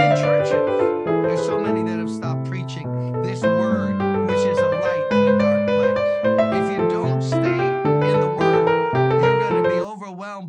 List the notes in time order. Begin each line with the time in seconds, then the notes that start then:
Already playing: D3
0.11 C5 E5
0.23 B4 D5
0.39 G4 B4
0.50 D4 A4 C5
0.67 G4 B4
0.79 F4 A4
1.05 E3 E4 G#4
1.24 A4 C5
1.37 G#4 B4
1.51 E4 G#4
1.65 A2 E4 A4
2.23 C3
2.84 B2
3.14 A4
3.42 A2 C5
3.71 G2
4.00 G4
4.14 A4
4.29 B4
4.57 C5
4.72 D5
4.85 C5
5.10 G#2 B4
5.27 C5
5.39 D5
5.68 B4
5.83 C5
5.96 D5
6.23 A2 C5
6.38 E5
6.52 G4
6.78 F3 A4
7.03 C3
7.32 E4
7.45 F4
7.59 G4
7.84 D3 A4
8.01 B4
8.14 A4
8.38 E3 G4
8.53 A4
8.67 A#4
8.93 C3 G4
9.11 A4
9.23 A#4
9.50 F3 A4
9.64 C5